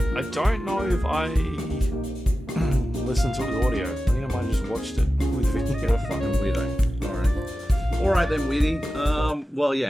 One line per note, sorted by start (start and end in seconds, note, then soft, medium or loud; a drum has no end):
0.00 0.30 A#4 loud
0.00 kick medium
0.00 closed hi-hat medium
0.00 shaker loud
0.11 0.56 F2 medium
0.11 0.45 A#3 medium
0.11 0.45 D4 medium
0.11 0.46 F4 medium
0.22 closed hi-hat medium
0.22 shaker medium
0.31 0.45 F#4 medium
0.31 closed hi-hat medium
0.45 0.74 F4 medium
0.45 kick loud
0.45 closed hi-hat medium
0.45 shaker medium
0.56 0.75 A#1 medium
0.67 0.75 A#3 medium
0.67 0.75 D4 medium
0.67 0.75 F4 medium
0.67 cross-stick medium
0.67 closed hi-hat medium
0.67 shaker medium
0.76 0.98 F2 medium
0.76 0.99 A#3 medium
0.76 1.00 D4 medium
0.76 0.94 A#4 medium
0.76 closed hi-hat medium
0.80 1.00 G#4 medium
0.90 1.23 G#4 medium
0.90 kick medium
0.90 closed hi-hat medium
0.90 shaker medium
1.02 1.30 D2 medium
1.12 1.35 A#3 medium
1.12 1.36 D4 medium
1.12 1.36 G#4 medium
1.12 closed hi-hat medium
1.12 shaker medium
1.21 1.36 F4 medium
1.21 closed hi-hat medium
1.36 1.64 D#2 medium
1.36 1.57 G4 medium
1.36 kick loud
1.36 closed hi-hat medium
1.36 shaker medium
1.57 1.65 A#3 medium
1.57 1.65 D#4 medium
1.57 1.66 G4 medium
1.57 cross-stick medium
1.57 closed hi-hat medium
1.57 shaker medium
1.69 1.89 D#2 medium
1.69 1.83 A#3 medium
1.69 1.83 D#4 medium
1.69 1.84 G4 medium
1.69 closed hi-hat medium
1.81 kick medium
1.81 closed hi-hat medium
1.81 shaker medium
1.92 2.38 A#1 medium
1.92 2.26 A#3 medium
1.92 2.26 D#4 medium
1.92 2.27 G4 medium
2.04 closed hi-hat medium
2.04 shaker medium
2.15 closed hi-hat medium
2.26 kick loud
2.26 closed hi-hat medium
2.26 shaker medium
2.38 2.57 D#2 medium
2.48 2.55 A#3 medium
2.48 2.56 D#4 medium
2.48 2.56 G4 medium
2.48 cross-stick medium
2.48 closed hi-hat medium
2.48 shaker medium
2.60 2.79 A#1 medium
2.60 2.81 A#3 medium
2.60 2.81 D#4 medium
2.60 2.82 F4 medium
2.60 closed hi-hat medium
2.71 kick medium
2.71 closed hi-hat medium
2.71 shaker medium
2.84 3.11 A#1 medium
2.94 3.17 A#3 medium
2.94 3.17 D#4 medium
2.94 3.18 G4 loud
2.94 closed hi-hat medium
2.94 shaker medium
3.06 closed hi-hat medium
3.17 3.45 G#1 medium
3.17 3.39 F5 loud
3.17 kick medium
3.17 closed hi-hat medium
3.17 shaker medium
3.39 3.46 C#4 medium
3.39 3.47 D#4 medium
3.39 3.47 G#4 medium
3.39 3.87 D#5 loud
3.39 cross-stick medium
3.39 closed hi-hat medium
3.39 shaker medium
3.51 3.70 G#1 medium
3.51 3.64 C#4 medium
3.51 3.65 D#4 medium
3.51 3.65 G#4 medium
3.51 closed hi-hat medium
3.62 kick medium
3.62 closed hi-hat medium
3.62 shaker loud
3.73 4.02 D#2 medium
3.73 4.07 C#4 medium
3.73 4.08 D#4 medium
3.73 4.08 G#4 medium
3.73 cross-stick medium
3.84 4.09 C#5 medium
3.84 closed hi-hat medium
3.84 shaker medium
3.96 closed hi-hat medium
4.07 4.17 G#1 loud
4.07 4.55 C5 medium
4.07 kick loud
4.07 closed hi-hat medium
4.07 shaker loud
4.20 4.29 G#1 medium
4.29 4.50 F#2 medium
4.29 4.37 C4 medium
4.29 4.37 D#4 medium
4.29 4.37 G#4 medium
4.29 cross-stick medium
4.29 closed hi-hat medium
4.29 shaker medium
4.41 4.62 C4 medium
4.41 4.62 D#4 medium
4.41 4.63 A#4 medium
4.41 closed hi-hat medium
4.52 4.73 F2 medium
4.52 4.76 A#4 medium
4.52 kick medium
4.52 closed hi-hat medium
4.52 shaker loud
4.64 cross-stick medium
4.74 4.96 D#2 medium
4.74 4.98 C4 medium
4.74 4.98 D#4 medium
4.74 4.98 G#4 medium
4.74 4.97 G#4 medium
4.74 closed hi-hat medium
4.74 shaker medium
4.87 closed hi-hat medium
4.97 5.26 C#2 medium
4.97 kick loud
4.97 closed hi-hat medium
4.97 shaker medium
5.19 5.27 C#4 medium
5.19 5.28 F4 medium
5.19 5.28 G#4 medium
5.19 cross-stick medium
5.19 closed hi-hat medium
5.19 shaker medium
5.31 5.52 C#2 medium
5.31 5.45 C#4 medium
5.31 5.45 F4 medium
5.31 5.46 G#4 medium
5.31 closed hi-hat medium
5.43 5.60 C5 medium
5.43 kick medium
5.43 closed hi-hat medium
5.43 shaker medium
5.53 6.02 G#1 medium
5.53 5.88 C#4 medium
5.53 5.88 F4 medium
5.53 5.89 G#4 medium
5.59 5.75 C#5 medium
5.66 closed hi-hat medium
5.66 shaker medium
5.74 5.91 D#5 medium
5.78 closed hi-hat medium
5.88 6.06 F5 loud
5.88 kick loud
5.88 closed hi-hat medium
5.88 shaker loud
6.00 6.19 C#2 medium
6.05 6.19 D#5 medium
6.09 6.17 C#4 medium
6.09 6.18 F4 medium
6.09 6.18 G#4 medium
6.09 cross-stick medium
6.09 closed hi-hat medium
6.09 shaker medium
6.20 6.42 G#1 medium
6.20 6.42 C#4 medium
6.20 6.43 F4 medium
6.20 6.43 A#4 medium
6.20 6.83 C#5 loud
6.20 closed hi-hat medium
6.33 kick medium
6.33 closed hi-hat medium
6.33 shaker medium
6.45 6.73 B1 medium
6.55 6.79 C#4 medium
6.55 6.79 F4 medium
6.55 6.80 A#4 medium
6.55 closed hi-hat medium
6.55 shaker medium
6.68 closed hi-hat medium
6.79 7.08 A#1 loud
6.79 kick loud
6.79 closed hi-hat medium
6.79 shaker medium
7.00 7.08 D4 medium
7.00 7.09 F4 medium
7.00 7.09 A#4 medium
7.00 7.27 C5 medium
7.00 cross-stick medium
7.00 closed hi-hat medium
7.00 shaker medium
7.12 7.33 A#1 medium
7.12 7.26 D4 medium
7.12 7.27 F4 medium
7.12 7.27 A#4 medium
7.12 closed hi-hat medium
7.24 7.71 D5 loud
7.24 kick medium
7.24 closed hi-hat medium
7.24 shaker medium
7.34 7.83 F2 medium
7.34 7.69 D4 medium
7.34 7.69 F4 medium
7.34 7.70 C5 medium
7.47 closed hi-hat medium
7.47 shaker medium
7.59 closed hi-hat medium
7.70 8.13 F5 medium
7.70 kick loud
7.70 closed hi-hat medium
7.70 shaker loud
7.82 8.00 A#1 medium
7.90 7.99 D4 medium
7.90 7.99 F4 medium
7.90 8.00 A#4 medium
7.90 cross-stick medium
7.90 closed hi-hat medium
7.90 shaker medium
8.03 8.23 F2 medium
8.03 8.24 D4 medium
8.03 8.24 F4 medium
8.03 8.25 A#4 medium
8.03 closed hi-hat medium
8.15 8.63 D5 loud
8.15 kick medium
8.15 closed hi-hat medium
8.15 shaker medium
8.27 8.55 A#1 medium
8.36 8.60 D4 medium
8.36 8.60 F4 medium
8.36 8.61 A#4 medium
8.36 closed hi-hat medium
8.36 shaker medium
8.50 closed hi-hat medium
8.60 8.89 D#2 medium
8.60 9.06 D#5 medium
8.60 kick loud
8.60 closed hi-hat medium
8.60 shaker medium
8.82 8.90 D#4 medium
8.82 8.90 G4 medium
8.82 8.91 A#4 medium
8.82 cross-stick medium
8.82 closed hi-hat medium
8.82 shaker medium
8.93 9.14 D#2 medium
8.93 9.08 D#4 medium
8.93 9.08 G4 medium
8.93 9.08 C#5 medium
8.93 closed hi-hat medium
9.06 kick medium
9.06 closed hi-hat medium
9.06 shaker medium
9.16 9.34 A#1 medium
9.16 9.34 D#4 medium
9.16 9.34 G4 medium
9.16 9.34 C5 medium
9.28 9.34 G5 loud
9.28 closed hi-hat medium
9.28 shaker medium